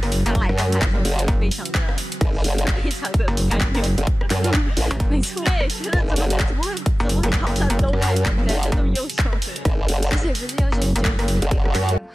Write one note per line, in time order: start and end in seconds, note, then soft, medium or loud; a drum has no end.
0.00 0.24 F#1 loud
0.00 11.98 C#4 medium
0.00 11.98 F#4 medium
0.00 4.99 F#5 loud
0.00 cross-stick medium
0.00 open hi-hat medium
0.12 open hi-hat loud
0.26 0.47 F#1 loud
0.26 closed hi-hat medium
0.35 kick loud
0.35 closed hi-hat medium
0.49 0.80 F#2 medium
0.49 cross-stick medium
0.58 clap medium
0.58 open hi-hat loud
0.72 closed hi-hat medium
0.82 1.03 F#1 loud
0.82 kick loud
0.82 clap loud
0.82 closed hi-hat medium
1.05 1.27 F#1 medium
1.05 open hi-hat loud
1.19 closed hi-hat medium
1.28 1.50 F#1 loud
1.28 kick loud
1.28 closed hi-hat medium
1.51 open hi-hat loud
1.65 closed hi-hat medium
1.75 kick loud
1.75 clap loud
1.75 closed hi-hat medium
1.89 cross-stick medium
1.98 open hi-hat loud
2.12 closed hi-hat medium
2.21 2.43 G#1 loud
2.21 kick loud
2.21 cross-stick medium
2.21 closed hi-hat medium
2.44 2.79 F#1 loud
2.44 open hi-hat loud
2.58 closed hi-hat medium
2.68 kick loud
2.68 clap loud
2.68 closed hi-hat medium
2.91 open hi-hat loud
3.05 closed hi-hat medium
3.14 kick loud
3.14 closed hi-hat medium
3.28 3.49 F#1 loud
3.37 open hi-hat loud
3.51 3.72 F#1 loud
3.51 closed hi-hat medium
3.60 kick loud
3.60 clap loud
3.60 closed hi-hat medium
3.75 3.96 F#1 loud
3.75 cross-stick medium
3.75 open hi-hat medium
3.84 open hi-hat loud
3.98 4.06 F#1 loud
3.98 closed hi-hat medium
4.07 kick loud
4.07 closed hi-hat soft
4.21 cross-stick medium
4.30 4.52 F#2 loud
4.30 clap medium
4.30 open hi-hat loud
4.44 closed hi-hat medium
4.54 kick loud
4.54 clap loud
4.54 closed hi-hat soft
4.77 4.89 A1 loud
4.77 open hi-hat loud
4.91 4.99 A1 medium
4.91 closed hi-hat medium
5.00 5.22 F#1 loud
5.00 11.98 G#5 loud
5.00 kick loud
5.00 closed hi-hat medium
5.23 open hi-hat loud
5.37 closed hi-hat medium
5.46 kick loud
5.46 clap loud
5.46 closed hi-hat medium
5.61 cross-stick medium
5.70 open hi-hat loud
5.84 closed hi-hat medium
5.93 6.15 G#1 loud
5.93 kick loud
5.93 cross-stick medium
5.93 closed hi-hat medium
6.16 6.51 F#1 medium
6.16 open hi-hat loud
6.30 closed hi-hat medium
6.40 kick loud
6.40 clap loud
6.40 closed hi-hat medium
6.63 open hi-hat loud
6.77 closed hi-hat medium
6.86 kick loud
6.86 closed hi-hat medium
7.00 7.21 F#1 loud
7.09 open hi-hat loud
7.23 7.44 F#1 loud
7.23 closed hi-hat medium
7.33 kick loud
7.33 clap loud
7.33 closed hi-hat medium
7.47 7.68 F#1 loud
7.47 cross-stick medium
7.47 open hi-hat medium
7.56 open hi-hat loud
7.70 7.91 F#1 medium
7.70 closed hi-hat medium
7.79 kick loud
7.79 closed hi-hat medium
7.93 8.24 F#2 loud
7.93 cross-stick medium
8.02 clap medium
8.02 open hi-hat loud
8.16 closed hi-hat medium
8.26 8.47 F#1 loud
8.26 kick loud
8.26 clap loud
8.26 closed hi-hat medium
8.49 8.71 F#1 medium
8.49 open hi-hat loud
8.63 closed hi-hat medium
8.72 8.94 F#1 loud
8.72 kick loud
8.72 closed hi-hat medium
8.95 open hi-hat loud
9.10 closed hi-hat medium
9.19 kick loud
9.19 clap loud
9.19 closed hi-hat medium
9.33 cross-stick medium
9.42 open hi-hat loud
9.56 closed hi-hat medium
9.65 9.87 G#1 loud
9.65 kick loud
9.65 cross-stick medium
9.65 closed hi-hat medium
9.88 10.24 F#1 loud
9.88 open hi-hat loud
10.03 closed hi-hat medium
10.12 kick loud
10.12 clap loud
10.12 closed hi-hat medium
10.35 open hi-hat loud
10.49 closed hi-hat medium
10.58 kick loud
10.58 closed hi-hat medium
10.72 10.93 F#1 loud
10.82 open hi-hat loud
10.96 11.17 F#1 medium
10.96 closed hi-hat medium
11.05 kick loud
11.05 clap loud
11.05 closed hi-hat medium
11.19 11.40 F#1 loud
11.19 cross-stick medium
11.19 open hi-hat medium
11.28 open hi-hat loud
11.42 11.73 F#1 loud
11.42 closed hi-hat medium
11.51 kick loud
11.51 closed hi-hat medium
11.51 swell medium
11.65 cross-stick medium
11.75 11.96 F#2 loud
11.75 clap medium
11.75 open hi-hat loud
11.89 closed hi-hat medium